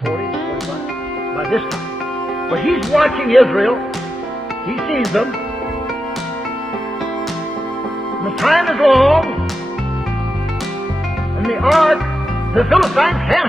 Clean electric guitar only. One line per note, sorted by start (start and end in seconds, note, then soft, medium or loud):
0.06 0.35 F4 medium
0.34 0.79 E4 medium
0.79 0.91 D4 medium
0.89 1.44 F4 loud
1.45 1.71 G4 loud
1.73 1.98 G4 loud
2.00 2.51 F4 loud
2.49 2.56 D4 medium
2.56 4.19 C4 medium
4.50 4.78 A4 loud
4.78 5.33 G4 loud
5.34 5.89 A4 loud
5.89 6.15 A#4 loud
6.17 6.45 A#4 loud
6.45 7.02 A4 loud
7.01 8.63 E4 medium
8.67 8.94 G4 medium
8.95 9.22 G4 medium
9.23 9.78 A#4 loud
9.78 10.06 A4 medium
10.06 10.48 G4 medium
10.49 10.61 A4 medium
10.62 11.01 G4 medium
11.04 11.16 F4 medium
11.17 11.25 F4 medium
11.45 11.96 F4 medium
12.00 12.27 G4 medium
12.28 13.07 G4 medium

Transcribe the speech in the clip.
40, 45 by this time. But he's watching Israel. He sees them. And the time is long. And the ark, the Philistines can't